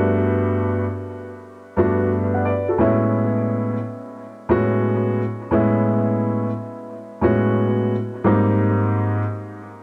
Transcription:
0.00 0.83 G2 medium
0.00 0.83 A3 medium
0.00 0.84 B3 medium
0.00 0.84 D4 medium
0.00 0.84 F#4 medium
1.77 2.48 G2 medium
1.77 2.49 A3 medium
1.77 2.49 B3 medium
1.77 2.49 D4 medium
1.77 2.12 F#4 medium
2.34 2.44 D5 soft
2.34 2.45 F#5 medium
2.45 2.67 B4 medium
2.45 2.66 D5 medium
2.68 3.01 F#4 soft
2.68 3.00 A4 medium
2.78 3.76 A2 medium
2.78 3.76 G#3 medium
2.78 3.76 B3 medium
2.78 3.77 C#4 medium
2.78 3.77 E4 medium
4.49 5.21 A2 medium
4.49 5.21 G#3 medium
4.49 5.22 B3 medium
4.49 5.22 C#4 medium
4.49 5.22 F#4 medium
5.51 6.48 A2 medium
5.51 6.49 G#3 medium
5.51 6.49 B3 medium
5.51 6.49 C#4 medium
5.51 6.49 E4 medium
7.21 7.94 A2 medium
7.21 7.94 G#3 medium
7.21 7.94 B3 medium
7.21 7.94 C#4 medium
7.21 7.95 F#4 medium
8.24 9.21 G#2 medium
8.24 9.22 G3 medium
8.24 9.22 A#3 medium
8.24 9.22 C4 medium
8.24 9.23 D#4 medium

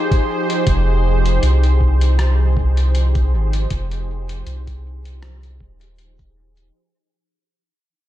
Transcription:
0.00 6.75 F3 medium
0.00 6.75 D#4 medium
0.00 6.75 G4 medium
0.00 6.75 G#4 medium
0.00 6.79 C5 medium
0.11 kick loud
0.11 closed hi-hat soft
0.50 closed hi-hat soft
0.67 1.39 F1 loud
0.67 kick loud
0.67 closed hi-hat medium
1.26 closed hi-hat soft
1.43 3.34 C2 medium
1.43 closed hi-hat medium
1.64 closed hi-hat soft
1.81 kick medium
2.01 closed hi-hat soft
2.19 cross-stick medium
2.19 closed hi-hat medium
2.57 kick loud
2.77 closed hi-hat soft
2.95 closed hi-hat medium
3.15 kick loud
3.15 closed hi-hat soft
3.33 3.67 G#1 loud
3.53 closed hi-hat soft
3.70 4.43 F1 loud
3.70 kick loud
3.70 closed hi-hat medium
3.91 closed hi-hat soft
4.29 closed hi-hat soft
4.46 5.62 C2 medium
4.46 closed hi-hat medium
4.67 kick medium
4.67 closed hi-hat soft
5.05 closed hi-hat soft
5.23 cross-stick medium
5.23 closed hi-hat medium
5.43 closed hi-hat soft
5.60 6.71 D#1 medium
5.60 kick loud
5.81 closed hi-hat soft
5.99 closed hi-hat medium
6.19 kick loud
6.19 closed hi-hat soft
6.57 closed hi-hat soft

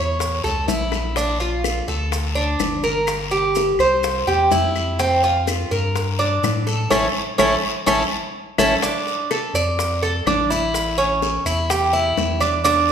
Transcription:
0.00 0.41 E2 medium
0.00 0.43 C#5 medium
0.19 high bongo medium
0.19 long guiro medium
0.19 maracas medium
0.44 0.67 C#2 medium
0.44 0.67 A4 medium
0.44 high bongo soft
0.44 maracas soft
0.68 1.82 A#1 medium
0.68 1.15 E4 medium
0.68 high bongo soft
0.68 low bongo medium
0.68 short guiro medium
0.68 maracas medium
0.92 high bongo medium
0.92 short guiro medium
0.92 claves medium
0.92 maracas soft
1.16 1.40 D4 medium
1.16 high bongo medium
1.16 long guiro medium
1.16 maracas medium
1.40 1.87 F4 medium
1.40 maracas soft
1.64 high bongo medium
1.64 short guiro medium
1.64 claves medium
1.64 maracas medium
1.88 2.56 D2 loud
1.88 2.35 A4 medium
1.88 high bongo soft
1.88 short guiro medium
1.88 maracas soft
2.12 high bongo medium
2.12 long guiro medium
2.12 maracas medium
2.35 2.82 D4 medium
2.35 high bongo soft
2.35 maracas soft
2.59 3.73 G1 medium
2.59 high bongo soft
2.59 low bongo medium
2.59 short guiro medium
2.59 claves medium
2.59 maracas medium
2.84 3.30 A#4 medium
2.84 high bongo soft
2.84 short guiro medium
2.84 maracas soft
3.07 high bongo medium
3.07 long guiro medium
3.07 claves medium
3.07 maracas medium
3.31 3.78 G4 medium
3.31 maracas soft
3.55 high bongo medium
3.55 short guiro medium
3.55 maracas medium
3.79 4.24 C2 loud
3.79 4.27 C5 medium
3.79 high bongo soft
3.79 short guiro medium
3.79 claves medium
3.79 maracas soft
4.03 high bongo medium
4.03 long guiro medium
4.03 maracas medium
4.27 4.50 E2 medium
4.27 4.51 G4 medium
4.27 high bongo soft
4.27 maracas soft
4.51 5.65 F2 loud
4.51 4.98 E4 medium
4.51 high bongo soft
4.51 low bongo medium
4.51 short guiro medium
4.51 maracas medium
4.75 high bongo soft
4.75 short guiro medium
4.75 claves medium
4.75 maracas soft
4.99 5.23 C4 medium
4.99 high bongo medium
4.99 long guiro medium
4.99 maracas medium
5.24 5.70 F4 medium
5.24 maracas soft
5.47 high bongo medium
5.47 short guiro medium
5.47 claves medium
5.47 maracas medium
5.71 6.39 G2 medium
5.71 6.18 A#4 medium
5.71 high bongo soft
5.71 short guiro medium
5.71 maracas soft
5.96 high bongo medium
5.96 long guiro medium
5.96 maracas medium
6.19 6.66 D4 medium
6.19 high bongo soft
6.19 maracas soft
6.43 6.88 A2 loud
6.43 high bongo soft
6.43 low bongo medium
6.43 short guiro medium
6.43 claves medium
6.43 maracas medium
6.67 6.89 A4 medium
6.67 high bongo soft
6.67 short guiro medium
6.67 maracas soft
6.90 7.09 A1 medium
6.90 7.06 C#4 loud
6.90 7.06 E4 medium
6.90 7.06 A4 medium
6.90 low bongo medium
6.90 long guiro loud
6.90 claves loud
6.90 maracas medium
7.38 7.57 A1 medium
7.38 7.54 C#4 loud
7.38 7.54 E4 medium
7.38 7.54 A4 medium
7.38 low bongo medium
7.38 long guiro loud
7.38 claves loud
7.38 maracas medium
7.86 8.05 A1 medium
7.86 8.02 C#4 loud
7.86 8.02 E4 medium
7.86 8.02 A4 loud
7.86 low bongo medium
7.86 long guiro medium
7.86 claves loud
7.86 maracas medium
8.58 8.76 A1 loud
8.58 8.74 C#4 medium
8.58 8.74 E4 medium
8.58 8.74 A4 medium
8.58 low bongo loud
8.58 long guiro loud
8.58 claves medium
8.58 maracas medium
8.82 9.29 D4 medium
8.82 high bongo medium
8.82 long guiro medium
8.82 maracas medium
9.07 high bongo soft
9.07 maracas soft
9.31 9.54 A4 medium
9.31 high bongo medium
9.31 short guiro medium
9.31 claves medium
9.31 maracas soft
9.54 10.22 F2 loud
9.54 10.01 D5 medium
9.54 short guiro medium
9.54 maracas medium
9.79 high bongo medium
9.79 long guiro medium
9.79 maracas medium
10.03 10.26 A4 medium
10.03 high bongo soft
10.03 maracas soft
10.26 11.39 A1 loud
10.26 10.50 D4 medium
10.26 high bongo soft
10.26 low bongo medium
10.26 short guiro medium
10.26 claves medium
10.26 maracas soft
10.50 10.97 E4 medium
10.50 high bongo soft
10.50 short guiro medium
10.50 maracas medium
10.74 high bongo medium
10.74 long guiro medium
10.74 claves medium
10.74 maracas medium
10.98 11.44 C#4 medium
10.98 high bongo soft
10.98 maracas soft
11.22 high bongo medium
11.22 short guiro medium
11.22 maracas soft
11.45 12.13 E2 loud
11.45 11.69 E4 medium
11.45 short guiro medium
11.45 claves medium
11.45 maracas medium
11.70 11.93 G4 medium
11.70 high bongo medium
11.70 long guiro medium
11.70 maracas medium
11.93 12.40 E4 medium
11.93 high bongo soft
11.93 maracas soft
12.17 12.91 E2 loud
12.17 high bongo soft
12.17 low bongo medium
12.17 short guiro medium
12.17 maracas soft
12.40 12.63 D4 medium
12.40 high bongo soft
12.40 short guiro medium
12.40 claves medium
12.40 maracas medium
12.64 12.91 D4 medium
12.64 high bongo medium
12.64 long guiro medium
12.64 maracas medium
12.88 maracas soft

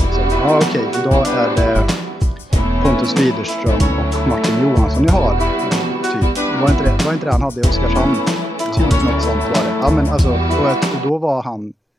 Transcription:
0.00 0.38 E1 loud
0.00 1.01 G3 loud
0.00 1.01 B3 loud
0.00 1.01 E4 loud
0.00 1.02 F#4 loud
0.29 0.45 B3 medium
0.29 0.59 E4 medium
0.29 0.45 G4 medium
0.29 0.45 B4 loud
0.29 shaker medium
0.48 shaker medium
0.61 snare loud
0.61 clap medium
0.61 closed hi-hat medium
0.61 shaker medium
0.93 1.09 F#4 medium
0.93 closed hi-hat medium
0.93 shaker medium
1.10 1.23 G3 loud
1.10 1.24 B3 medium
1.10 1.24 E4 medium
1.10 1.25 F#4 loud
1.10 kick medium
1.10 shaker medium
1.24 2.14 G3 loud
1.24 2.14 B3 medium
1.24 1.68 B3 loud
1.24 1.53 D4 medium
1.24 2.14 E4 loud
1.24 2.15 F#4 loud
1.24 1.68 G4 loud
1.24 1.68 B4 loud
1.24 closed hi-hat loud
1.24 shaker medium
1.57 1.86 E4 medium
1.57 kick loud
1.57 closed hi-hat medium
1.57 shaker medium
1.75 1.87 G1 medium
1.75 shaker medium
1.89 snare loud
1.89 clap loud
1.89 closed hi-hat medium
1.89 shaker medium
2.21 kick loud
2.21 shaker medium
2.22 shaker medium
2.39 shaker medium
2.53 2.93 E1 loud
2.53 3.56 E3 loud
2.53 3.57 A3 loud
2.53 3.57 B3 loud
2.53 3.57 C#4 loud
2.53 3.57 E4 loud
2.53 kick loud
2.53 closed hi-hat loud
2.53 shaker medium
2.84 3.13 C#4 medium
2.84 3.00 C#4 medium
2.84 3.00 E4 medium
2.84 3.00 B4 medium
2.84 shaker medium
3.04 shaker medium
3.16 snare loud
3.16 clap medium
3.16 closed hi-hat medium
3.16 shaker medium
3.48 3.65 E4 medium
3.48 closed hi-hat medium
3.48 shaker medium
3.66 3.85 E3 loud
3.66 3.79 A3 medium
3.66 3.86 B3 medium
3.66 3.79 C#4 medium
3.66 3.80 E4 loud
3.66 kick medium
3.66 shaker medium
3.79 4.99 D2 loud
3.79 4.32 D2 loud
3.79 4.99 F#3 loud
3.79 4.99 A3 medium
3.79 4.99 C#4 medium
3.79 4.09 C#4 medium
3.79 4.99 E4 loud
3.79 4.01 F#4 medium
3.79 4.01 A4 medium
3.79 4.01 C#5 loud
3.79 kick medium
3.79 closed hi-hat loud
3.79 shaker medium
4.12 5.04 A3 medium
4.12 closed hi-hat medium
4.12 shaker medium
4.30 shaker soft
4.44 snare loud
4.44 clap loud
4.44 closed hi-hat medium
4.44 shaker medium
4.76 5.03 D2 medium
4.76 kick loud
4.76 shaker medium
4.94 shaker medium
5.07 5.48 E1 loud
5.07 6.11 G3 loud
5.07 6.12 B3 loud
5.07 6.12 E4 loud
5.07 6.12 F#4 loud
5.07 kick loud
5.07 closed hi-hat loud
5.07 shaker medium
5.40 5.55 B3 medium
5.40 5.69 E4 medium
5.40 5.55 G4 medium
5.40 5.55 B4 medium
5.40 shaker medium
5.59 shaker medium
5.72 snare loud
5.72 clap medium
5.72 closed hi-hat medium
5.72 shaker medium
6.03 6.20 F#4 medium
6.03 closed hi-hat medium
6.03 shaker medium
6.20 6.34 G3 loud
6.20 6.34 B3 medium
6.20 6.35 E4 medium
6.20 6.35 F#4 loud
6.20 kick medium
6.20 shaker medium
6.35 7.24 G3 loud
6.35 7.25 B3 medium
6.35 6.78 B3 loud
6.35 6.65 D4 medium
6.35 7.25 E4 medium
6.35 7.25 F#4 loud
6.35 6.78 G4 loud
6.35 6.78 B4 loud
6.35 closed hi-hat loud
6.35 shaker medium
6.67 6.97 E4 medium
6.67 kick loud
6.67 closed hi-hat medium
6.67 shaker medium
6.86 6.97 G1 loud
6.86 shaker medium
7.00 snare loud
7.00 clap loud
7.00 closed hi-hat medium
7.00 shaker medium
7.31 kick loud
7.31 shaker medium
7.50 shaker medium
7.63 8.04 E1 loud
7.63 8.67 E3 loud
7.63 8.67 A3 loud
7.63 8.67 B3 loud
7.63 8.68 C#4 loud
7.63 8.68 E4 loud
7.63 kick loud
7.63 closed hi-hat loud
7.63 shaker medium
7.95 8.10 C#4 loud
7.95 8.25 C#4 medium
7.95 8.10 E4 medium
7.95 8.10 B4 medium
7.95 shaker medium
8.14 shaker medium
8.27 snare loud
8.27 clap medium
8.27 closed hi-hat medium
8.27 shaker medium
8.59 8.76 E4 medium
8.59 closed hi-hat medium
8.59 shaker medium
8.77 8.96 E3 loud
8.77 8.90 A3 medium
8.77 8.96 B3 medium
8.77 8.90 C#4 medium
8.77 8.91 E4 loud
8.77 kick medium
8.77 shaker medium
8.90 10.09 D2 loud
8.90 9.43 D2 loud
8.90 10.09 F#3 loud
8.90 10.10 A3 medium
8.90 9.20 C#4 medium
8.90 10.10 C#4 medium
8.90 10.10 E4 loud
8.90 9.34 F#4 loud
8.90 9.34 A4 loud
8.90 9.34 C#5 loud
8.90 kick loud
8.90 closed hi-hat loud
8.90 shaker medium
9.22 10.14 A3 loud
9.22 closed hi-hat medium
9.22 shaker medium
9.41 shaker medium
9.55 snare loud
9.55 clap loud
9.55 closed hi-hat medium
9.55 shaker medium
9.86 10.13 D2 loud
9.86 shaker medium
10.05 shaker medium
10.17 10.59 E2 loud
10.17 11.09 G3 loud
10.17 11.09 B3 loud
10.17 11.09 E4 loud
10.17 11.09 F#4 loud
10.17 kick loud
10.17 closed hi-hat loud
10.17 shaker medium
10.50 10.66 B3 medium
10.50 10.79 E4 medium
10.50 10.66 G4 medium
10.50 10.66 B4 loud
10.50 shaker medium
10.69 shaker medium
10.82 snare loud
10.82 clap medium
10.82 closed hi-hat medium
10.82 shaker medium

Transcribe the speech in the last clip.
Liksom. Ja, ah, okej, idag är det Pontus Widerström och Martin Johansson jag har. Eh, typ. Var inte, det, var inte det han hade i Oskarshamn? Ja, Typ något det. sånt Mm, var det. Ja, men alltså, Mm. och, att- och då var han